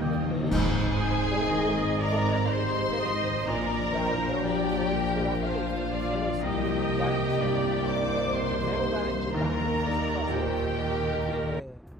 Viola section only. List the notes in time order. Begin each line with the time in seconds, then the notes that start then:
Already playing: A#3
0.49 C5
1.50 D#5
1.99 D5
2.49 C5
2.98 D#5
3.48 D5
3.96 C5
4.45 D5
4.95 A#4
5.44 C5
5.93 D5
6.42 D#5
7.41 D5
7.88 C5
9.35 A#4
9.83 D5
10.31 C5
10.79 A#4